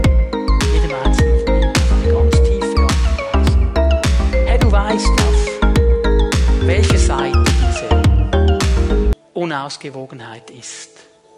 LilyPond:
<<
  \new Staff \with { instrumentName = "Synth pluck" } { \time 4/4 \key aes \major \tempo 4 = 105 c''16 r16 bes''16 c'''16 bes''16 aes''16 c''16 aes''16 r8 bes''16 aes''16 c''16 r8. | des''16 r16 bes''16 des'''16 bes''16 fes''16 des''16 fes''16 r8 bes''16 fes''16 des''16 r8. | c''16 r16 bes''16 c'''16 bes''16 aes''16 c''16 aes''16 r8 bes''16 aes''16 c''16 r8. | ees''16 r16 g''16 ees'''16 g''16 f''16 ees''16 f''16 r8 g''16 f''16 ees''16 r8. | }
  \new Staff \with { instrumentName = "Marimba" } { \time 4/4 \key aes \major c''4 aes'4 bes'8 c''4 bes'8 | bes'4 r4. fes''4 c''8~ | c''4 aes'4 bes'8 aes'4 g'8 | f'4 r4. g'4 aes'8 | }
  \new Staff \with { instrumentName = "Synth pluck" } { \time 4/4 \key aes \major <aes c' ees' bes'>16 r16 <aes c' ees' bes'>8. r8 <aes c' ees' aes'>8 r16 <aes c' ees' bes'>8 r16 <aes c' ees' aes'>8 r16 | <aes des' fes' bes'>16 r16 <aes des' fes' bes'>8. r8 <aes des' fes' g'>8 r16 <aes des' fes' bes'>8 r16 <aes des' fes' g'>8 r16 | <aes c' ees' bes'>16 r16 <aes c' ees' bes'>8. r8 <aes c' ees' bes'>8 r16 <aes c' ees' bes'>8 r16 <aes c' ees' bes'>8 r16 | <g ees' f' bes'>16 r16 <g ees' f' bes'>8. r8 <g ees' f' bes'>8 r16 <g ees' f' des''>8 r16 <g ees' f' bes'>16 <aes c' ees' bes'>8 | }
  \new Staff \with { instrumentName = "Analog synth bass" } { \clef bass \time 4/4 \key aes \major aes,,8 r16 aes,,16 r16 aes,,16 r16 aes,,16 c,8 aes,,8 r16 aes,,16 ees,16 d,16 | des,8 r16 des,16 r16 des,16 r16 des,16 fes,8 des,8 r16 des,16 bes,,16 a,,16 | aes,,8 r16 aes,,16 r16 aes,,16 r16 aes,,16 c,8 aes,,8 r16 aes,,16 f,16 fes,16 | ees,8 r16 ees,16 r16 ees,16 r16 ees,16 g,8 ees,8 r16 ees,16 aes,,16 a,,16 | }
  \new DrumStaff \with { instrumentName = "Drums" } \drummode { \time 4/4 bd4 <hc bd sn>4 bd4 <hc bd sn>4 | bd4 <hc bd sn>4 bd4 <hc bd sn>4 | bd4 <hc bd sn>4 bd4 <hc bd sn>4 | bd4 <hc bd sn>4 bd4 <hc bd sn>4 | }
>>